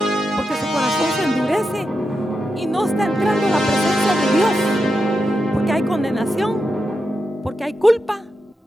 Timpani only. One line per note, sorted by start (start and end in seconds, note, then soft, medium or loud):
0.04 0.11 G#2 medium
0.12 0.20 G#2 medium
0.21 0.29 G#2 medium
0.30 0.37 G#2 medium
0.39 0.47 G#2 medium
0.48 0.55 G#2 medium
0.57 0.63 G#2 medium
0.65 0.73 G#2 medium
0.74 0.82 G#2 medium
0.83 0.91 G#2 medium
0.92 1.00 G#2 loud
1.01 1.09 G#2 medium
1.11 1.18 G#2 loud
1.19 1.28 G#2 loud
1.29 1.37 G#2 loud
1.38 1.47 G#2 loud
1.48 1.57 G#2 loud
1.58 1.66 G#2 loud
1.68 1.76 G#2 loud
1.77 1.87 G#2 loud
1.88 1.97 G#2 loud
1.99 2.08 G#2 loud
2.10 2.19 G#2 loud
2.20 2.29 G#2 loud
2.31 2.40 G#2 loud
2.41 2.51 G#2 loud
2.52 2.62 G#2 loud
2.71 2.77 G#2 loud
2.77 2.84 G#2 loud
2.84 2.90 G#2 loud
2.90 2.96 G#2 loud
2.96 3.02 G#2 loud
3.02 3.09 G#2 loud
3.09 3.16 G#2 loud
3.16 3.22 G#2 loud
3.23 3.30 G#2 loud
3.30 3.37 G#2 loud
3.38 3.44 G#2 loud
3.44 3.51 G#2 loud
3.51 3.58 G#2 loud
3.58 3.64 G#2 loud
3.64 3.70 G#2 loud
3.70 3.77 G#2 medium
3.77 3.84 G#2 loud
3.84 3.90 G#2 loud
3.90 3.97 G#2 loud
3.97 4.03 G#2 medium
4.03 4.10 G#2 loud
4.10 4.16 G#2 loud
4.16 4.22 G#2 loud
4.22 4.29 G#2 loud
4.29 4.36 G#2 loud
4.36 4.43 G#2 loud
4.43 4.49 G#2 loud
4.49 4.55 G#2 loud
4.55 4.62 G#2 loud
4.63 4.69 G#2 medium
4.70 4.76 G#2 loud
4.76 4.83 G#2 loud
4.83 4.89 G#2 loud
4.89 4.96 G#2 loud
4.96 5.03 G#2 loud
5.03 5.10 G#2 medium
5.10 5.17 G#2 loud
5.18 5.24 G#2 loud
5.25 5.31 G#2 loud
5.31 5.38 G#2 medium
5.38 5.45 G#2 loud
5.45 5.51 G#2 loud
5.51 5.58 G#2 loud
5.59 5.65 G#2 loud
5.65 5.72 G#2 loud
5.72 5.79 G#2 loud
5.79 5.85 G#2 loud
5.85 5.92 G#2 medium
5.92 5.99 G#2 loud
5.99 6.05 G#2 loud
6.05 6.12 G#2 loud
6.12 6.19 G#2 loud
6.19 6.26 G#2 loud
6.27 6.33 G#2 loud
6.33 6.40 G#2 loud
6.40 6.47 G#2 loud
6.47 6.53 G#2 loud
6.54 6.61 G#2 loud
6.61 6.67 G#2 loud
6.67 6.74 G#2 loud
6.74 6.81 G#2 loud
6.81 6.87 G#2 loud
6.88 6.95 G#2 loud
6.95 7.02 G#2 medium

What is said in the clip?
porque su corazón se endurece y no está entrando a la presencia de Dios, porque hay condenación, porque hay culpa,